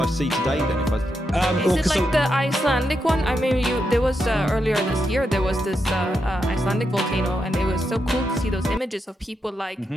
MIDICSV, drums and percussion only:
0, 0, Header, 1, 2, 480
1, 0, Start_track
1, 0, Tempo, 555556
1, 753, Time_signature, 4, 2, 24, 8
1, 7580, End_track
2, 0, Start_track
2, 0, Title_t, "Drums"
2, 32, Note_on_c, 9, 36, 87
2, 32, Note_on_c, 9, 42, 88
2, 118, Note_off_c, 9, 42, 0
2, 119, Note_off_c, 9, 36, 0
2, 270, Note_on_c, 9, 38, 89
2, 273, Note_on_c, 9, 42, 82
2, 274, Note_on_c, 9, 39, 113
2, 356, Note_off_c, 9, 38, 0
2, 360, Note_off_c, 9, 39, 0
2, 360, Note_off_c, 9, 42, 0
2, 513, Note_on_c, 9, 42, 68
2, 600, Note_off_c, 9, 42, 0
2, 752, Note_on_c, 9, 42, 89
2, 753, Note_on_c, 9, 36, 125
2, 838, Note_off_c, 9, 42, 0
2, 840, Note_off_c, 9, 36, 0
2, 992, Note_on_c, 9, 42, 88
2, 1079, Note_off_c, 9, 42, 0
2, 1115, Note_on_c, 9, 36, 84
2, 1202, Note_off_c, 9, 36, 0
2, 1226, Note_on_c, 9, 38, 96
2, 1230, Note_on_c, 9, 39, 114
2, 1230, Note_on_c, 9, 42, 91
2, 1312, Note_off_c, 9, 38, 0
2, 1316, Note_off_c, 9, 39, 0
2, 1317, Note_off_c, 9, 42, 0
2, 1470, Note_on_c, 9, 36, 96
2, 1471, Note_on_c, 9, 42, 63
2, 1557, Note_off_c, 9, 36, 0
2, 1557, Note_off_c, 9, 42, 0
2, 1713, Note_on_c, 9, 42, 98
2, 1714, Note_on_c, 9, 36, 90
2, 1799, Note_off_c, 9, 42, 0
2, 1800, Note_off_c, 9, 36, 0
2, 1951, Note_on_c, 9, 42, 87
2, 2037, Note_off_c, 9, 42, 0
2, 2188, Note_on_c, 9, 38, 94
2, 2191, Note_on_c, 9, 42, 84
2, 2192, Note_on_c, 9, 39, 116
2, 2274, Note_off_c, 9, 38, 0
2, 2278, Note_off_c, 9, 39, 0
2, 2278, Note_off_c, 9, 42, 0
2, 2432, Note_on_c, 9, 42, 69
2, 2518, Note_off_c, 9, 42, 0
2, 2670, Note_on_c, 9, 42, 88
2, 2672, Note_on_c, 9, 36, 120
2, 2757, Note_off_c, 9, 42, 0
2, 2758, Note_off_c, 9, 36, 0
2, 2910, Note_on_c, 9, 42, 88
2, 2996, Note_off_c, 9, 42, 0
2, 3034, Note_on_c, 9, 36, 82
2, 3120, Note_off_c, 9, 36, 0
2, 3145, Note_on_c, 9, 38, 92
2, 3150, Note_on_c, 9, 39, 114
2, 3150, Note_on_c, 9, 42, 89
2, 3232, Note_off_c, 9, 38, 0
2, 3236, Note_off_c, 9, 39, 0
2, 3236, Note_off_c, 9, 42, 0
2, 3390, Note_on_c, 9, 36, 98
2, 3391, Note_on_c, 9, 42, 65
2, 3476, Note_off_c, 9, 36, 0
2, 3478, Note_off_c, 9, 42, 0
2, 3632, Note_on_c, 9, 42, 95
2, 3633, Note_on_c, 9, 36, 91
2, 3719, Note_off_c, 9, 42, 0
2, 3720, Note_off_c, 9, 36, 0
2, 3871, Note_on_c, 9, 36, 88
2, 3871, Note_on_c, 9, 42, 90
2, 3957, Note_off_c, 9, 36, 0
2, 3958, Note_off_c, 9, 42, 0
2, 4111, Note_on_c, 9, 38, 90
2, 4114, Note_on_c, 9, 42, 87
2, 4115, Note_on_c, 9, 39, 113
2, 4197, Note_off_c, 9, 38, 0
2, 4201, Note_off_c, 9, 39, 0
2, 4201, Note_off_c, 9, 42, 0
2, 4354, Note_on_c, 9, 42, 70
2, 4440, Note_off_c, 9, 42, 0
2, 4592, Note_on_c, 9, 36, 121
2, 4593, Note_on_c, 9, 42, 86
2, 4679, Note_off_c, 9, 36, 0
2, 4679, Note_off_c, 9, 42, 0
2, 4832, Note_on_c, 9, 42, 90
2, 4918, Note_off_c, 9, 42, 0
2, 4954, Note_on_c, 9, 36, 83
2, 5040, Note_off_c, 9, 36, 0
2, 5065, Note_on_c, 9, 38, 94
2, 5069, Note_on_c, 9, 39, 118
2, 5069, Note_on_c, 9, 42, 91
2, 5151, Note_off_c, 9, 38, 0
2, 5155, Note_off_c, 9, 39, 0
2, 5156, Note_off_c, 9, 42, 0
2, 5310, Note_on_c, 9, 36, 98
2, 5311, Note_on_c, 9, 42, 64
2, 5396, Note_off_c, 9, 36, 0
2, 5398, Note_off_c, 9, 42, 0
2, 5552, Note_on_c, 9, 42, 95
2, 5553, Note_on_c, 9, 36, 93
2, 5638, Note_off_c, 9, 42, 0
2, 5640, Note_off_c, 9, 36, 0
2, 5791, Note_on_c, 9, 42, 90
2, 5877, Note_off_c, 9, 42, 0
2, 6028, Note_on_c, 9, 38, 88
2, 6032, Note_on_c, 9, 39, 115
2, 6032, Note_on_c, 9, 42, 85
2, 6115, Note_off_c, 9, 38, 0
2, 6118, Note_off_c, 9, 42, 0
2, 6119, Note_off_c, 9, 39, 0
2, 6272, Note_on_c, 9, 42, 69
2, 6359, Note_off_c, 9, 42, 0
2, 6511, Note_on_c, 9, 42, 86
2, 6512, Note_on_c, 9, 36, 120
2, 6597, Note_off_c, 9, 42, 0
2, 6599, Note_off_c, 9, 36, 0
2, 6751, Note_on_c, 9, 42, 90
2, 6838, Note_off_c, 9, 42, 0
2, 6875, Note_on_c, 9, 36, 82
2, 6961, Note_off_c, 9, 36, 0
2, 6988, Note_on_c, 9, 38, 99
2, 6992, Note_on_c, 9, 39, 115
2, 6992, Note_on_c, 9, 42, 90
2, 7074, Note_off_c, 9, 38, 0
2, 7078, Note_off_c, 9, 39, 0
2, 7079, Note_off_c, 9, 42, 0
2, 7230, Note_on_c, 9, 36, 90
2, 7231, Note_on_c, 9, 42, 64
2, 7317, Note_off_c, 9, 36, 0
2, 7318, Note_off_c, 9, 42, 0
2, 7473, Note_on_c, 9, 42, 96
2, 7474, Note_on_c, 9, 36, 92
2, 7559, Note_off_c, 9, 42, 0
2, 7560, Note_off_c, 9, 36, 0
2, 7580, End_track
0, 0, End_of_file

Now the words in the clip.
I see today? Then, if I Um, Is well, it so- like the Icelandic one? I mean, you there was uh, earlier this year there was this uh, uh, Icelandic volcano, and it was so cool to see those images of people like Mm-hmm.